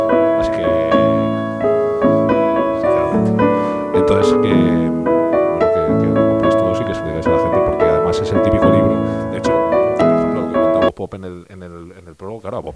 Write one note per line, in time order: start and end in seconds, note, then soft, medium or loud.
0.00 0.93 A2 soft
0.00 0.94 E3 soft
0.00 0.96 G#3 medium
0.00 0.12 E4 medium
0.00 0.96 G#4 medium
0.00 0.64 C#5 loud
0.00 0.96 E5 medium
0.09 0.63 E4 medium
0.09 0.62 B4 medium
0.64 0.73 E4 medium
0.64 0.70 C#5 medium
0.91 1.72 A2 soft
0.91 1.73 E3 soft
0.91 1.73 C#4 medium
0.91 1.59 E4 medium
0.91 1.64 C#5 loud
1.61 2.02 G#4 medium
1.61 2.04 E5 medium
2.02 2.28 A2 soft
2.02 2.29 E3 soft
2.02 2.29 C#4 medium
2.02 2.30 E4 medium
2.02 2.31 C#5 medium
2.29 2.57 E4 medium
2.29 2.59 B4 loud
2.56 2.85 E4 medium
2.56 2.86 C#5 medium
2.83 3.37 F#4 medium
2.83 3.36 D5 medium
3.12 4.46 A2 medium
3.12 4.47 F#3 medium
3.12 4.47 A3 medium
3.39 3.93 D4 medium
3.39 3.97 B4 loud
3.94 4.03 D4 medium
3.94 4.00 A4 medium
4.21 4.50 B3 medium
4.21 5.28 G#4 medium
4.50 5.56 E3 medium
4.50 5.57 G#3 medium
4.50 5.57 B3 medium
5.06 5.32 E4 medium
5.06 5.32 B4 medium
5.33 5.59 F#4 medium
5.33 5.59 D5 medium
5.61 6.12 A4 medium
5.61 6.17 E5 loud
5.88 6.25 A2 medium
5.88 6.25 E3 medium
5.88 6.25 C#4 medium
6.16 6.42 E4 medium
6.16 6.41 C#5 medium
6.43 7.22 E4 medium
6.43 7.28 C#5 medium
7.26 7.52 E4 medium
7.26 7.51 B4 medium
7.52 7.79 F#4 medium
7.52 7.81 D5 medium
7.80 8.32 A4 medium
7.80 8.37 E5 loud
8.35 8.61 E4 medium
8.35 8.61 C#5 medium
8.62 8.99 A2 medium
8.62 8.99 E3 medium
8.62 9.00 C#4 medium
8.62 9.42 E4 medium
8.62 9.47 C#5 medium
9.44 9.52 E4 medium
9.44 9.51 B4 medium
9.72 9.99 F#4 medium
9.72 10.01 D5 medium
9.99 10.78 E3 medium
9.99 10.79 G#3 medium
9.99 10.79 B3 medium
9.99 10.52 G#4 medium
9.99 10.56 E5 loud
10.54 10.81 E4 medium
10.54 10.80 C#5 medium
10.82 10.88 E4 medium
10.82 10.88 C#5 loud